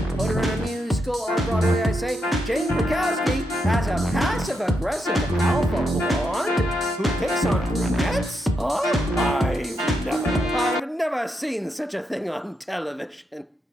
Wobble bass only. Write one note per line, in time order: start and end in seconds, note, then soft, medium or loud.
0.00 0.31 F1 loud
0.33 0.65 F1 loud
1.37 1.49 D#1 medium
1.51 1.73 F2 medium
2.69 2.91 F1 loud
3.64 3.72 F2 loud
3.74 4.09 F1 medium
4.11 4.43 F1 loud
5.15 5.27 D#1 loud
5.29 5.51 F2 medium
5.53 5.98 F1 medium
7.42 7.50 F1 medium
7.52 7.87 A#1 medium
7.89 8.21 A#1 medium
8.93 9.05 G#1 loud
9.07 9.29 A#1 medium
10.25 10.47 A#1 loud